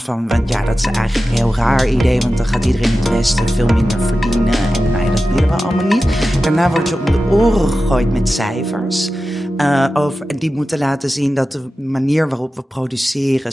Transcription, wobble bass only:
0.31 1.56 D#1 loud
1.58 1.99 D#1 medium
2.00 3.25 D#1 medium
3.27 3.68 D#1 loud
3.69 4.94 D#1 medium
4.96 5.37 D#1 loud
6.02 6.42 F1 loud
7.07 8.30 D#1 medium

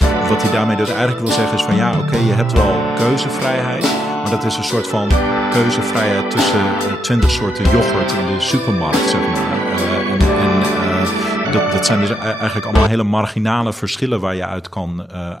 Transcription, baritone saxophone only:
0.01 0.82 D3 loud
0.86 1.25 E3 medium
1.29 1.83 D3 medium
2.13 2.52 C3 medium
2.56 3.37 D3 loud
3.42 3.80 E3 medium
3.84 4.65 D3 loud
4.69 5.08 F#2 medium
5.11 5.92 G2 loud
5.95 6.34 A2 medium
6.37 6.92 G2 loud
7.23 7.62 B2 medium
7.65 8.47 C3 loud
8.49 8.89 E3 medium
8.92 9.73 A2 loud
9.78 10.17 C#2 medium
10.21 11.02 D2 loud
11.05 11.45 E2 medium
12.75 12.87 A2 loud

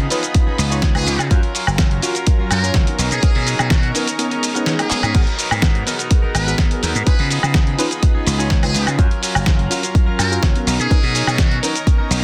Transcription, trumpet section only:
0.96 1.31 G#4 loud
2.51 2.70 A#4 medium
3.12 3.69 G#4 medium
3.71 3.90 F#4 medium
4.79 5.20 G#4 medium
6.35 6.54 B4 loud
7.07 7.26 B4 medium
8.63 8.99 G#4 loud
10.19 10.38 A#4 medium
10.79 11.37 G#4 medium
11.38 11.58 F#4 medium

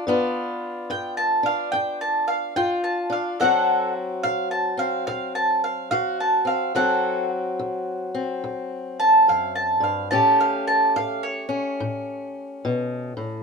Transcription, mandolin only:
0.90 1.17 G5 loud
1.17 1.44 A5 medium
1.46 1.71 F5 medium
1.72 2.00 G5 loud
2.01 2.27 A5 medium
2.28 2.55 F5 medium
2.56 2.83 G5 loud
2.84 3.11 A5 medium
3.12 3.40 F5 medium
3.40 3.90 A4 medium
3.40 3.92 F#5 loud
4.23 4.51 F5 loud
4.51 4.79 A5 medium
4.79 5.06 F5 medium
5.07 5.35 F5 medium
5.35 5.63 A5 medium
5.64 5.90 F5 medium
5.91 6.19 F5 loud
6.20 6.47 A5 medium
6.47 6.75 F5 medium
6.75 7.25 A4 medium
6.75 7.27 F#5 medium
9.00 9.27 A5 loud
9.29 9.55 F5 medium
9.55 9.83 A5 medium
9.84 10.10 F5 medium
10.11 10.38 A5 loud
10.41 10.67 F5 medium
10.67 10.95 A5 medium
10.96 11.23 F5 medium
11.23 13.43 C#5 medium

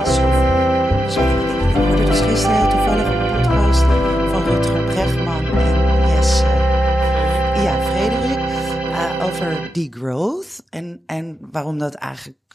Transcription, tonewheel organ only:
0.06 1.72 E3 medium
0.06 1.72 G3 medium
0.06 1.72 C4 medium
0.06 1.72 G4 medium
0.06 1.72 B4 medium
1.75 3.47 F3 medium
1.75 3.47 G3 medium
1.75 3.47 B3 medium
1.75 3.47 D4 medium
1.75 3.47 G4 loud
3.50 3.57 D3 medium
3.50 5.49 G3 medium
3.50 5.49 C4 medium
3.50 5.49 G4 medium
3.50 5.49 B4 medium
3.56 5.51 E3 medium
4.99 5.31 G5 medium
5.34 5.52 E5 medium
5.54 9.66 E3 medium
5.54 9.66 C4 medium
5.54 9.66 G4 medium
5.54 9.66 B4 medium

